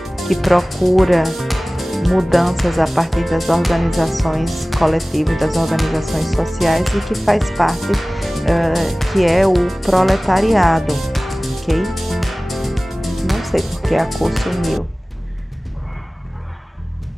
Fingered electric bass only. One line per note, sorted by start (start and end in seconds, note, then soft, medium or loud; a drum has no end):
0.05 0.14 F1 medium
0.19 0.27 G2 medium
0.32 0.64 G1 medium
0.72 0.89 G1 loud
0.99 1.07 C2 loud
1.39 1.56 C3 medium
1.66 1.79 C2 loud
1.79 muted fingered electric bass stroke soft
1.93 2.09 G2 loud
2.33 2.41 C3 loud
2.46 2.63 C2 loud
2.73 2.81 C2 medium
2.87 2.95 C3 medium
3.13 3.21 F1 loud
3.54 3.70 F2 medium
3.80 3.97 F1 loud
4.07 4.19 C2 loud
4.34 4.42 C2 medium
4.47 4.56 F2 medium
4.61 4.93 F1 medium
5.00 5.17 F1 loud
5.27 5.36 A1 loud
5.67 5.84 A2 medium
5.94 6.07 A1 loud
6.07 muted fingered electric bass stroke soft
6.21 6.38 E2 loud
6.61 6.70 A2 medium
6.75 6.87 A1 loud
6.88 6.96 C2 medium
7.14 7.23 A2 medium
7.28 7.36 E2 medium
7.41 7.50 G1 loud
7.82 7.98 G2 medium
8.09 8.25 G1 loud
8.35 8.47 D2 loud
8.62 8.70 F1 medium
8.75 8.84 G2 medium
8.89 9.21 G1 medium
9.29 9.46 G1 loud
9.55 9.64 C2 loud
9.96 10.13 C3 medium
10.23 10.36 C2 loud
10.36 muted fingered electric bass stroke soft
10.50 10.66 G2 loud
10.90 10.98 C3 loud
11.03 11.20 C2 loud
11.30 11.38 C2 medium
11.43 11.52 C3 medium
11.71 11.79 F1 medium
12.10 12.27 F2 medium
12.37 12.54 F1 loud
12.64 12.76 C2 loud
12.91 12.99 C2 medium
13.03 13.12 F2 medium
13.17 13.50 F1 medium
13.57 13.74 F1 loud
13.85 13.93 A1 medium
14.24 14.41 A2 medium
14.51 14.64 A1 loud
14.65 muted fingered electric bass stroke soft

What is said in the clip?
que procura mudanças a partir das organizações coletivas, das organizações sociais e que faz parte, uh, que é o proletariado Não sei porque a cor sumiu.